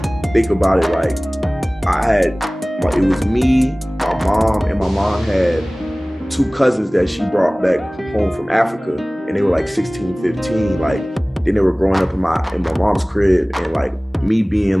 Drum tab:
HH |x-----x-----x-----x-----x-----x-x-x-x--x--------|x-----x--x--x-----x-----x-----x-----x--x--------|x-----x-----x-----x-----x-----x-x-x-x-x-x-------|------------------------------------------------|
CP |------------------------x-----------------------|------------------------x--------------x-----x--|------------------------x-----x-----------------|------------------------------------------------|
SD |---------------------------r--------------------|------------------------------------------------|---------------------------r--------------------|------------------------------------------------|
BD |o-----o-----------------------o-----------o-----|o-----o-----------------------------o-----------|o-----o-----------------------o-----o-----o-----|------------------------------------------------|

HH |------------------------------------------------|------------------------------------------------|------------------------------------------------|------------------------------------------------|
CP |------------------------------------------------|------------------------------------------------|------------------------------------------------|------------------------x--------------x-----x--|
SD |------------------------------------------------|------------------------------------------------|------------------------------------------------|------------------------------------------------|
BD |------------------------------------------------|------------------------------------------------|------------------------------------------------|o-----o-----------------------------o-----------|

HH |------------------------------------------------|
CP |------------------------x-----------------------|
SD |---------------------------r--------------------|
BD |o-----o-----------------------o-----------o-----|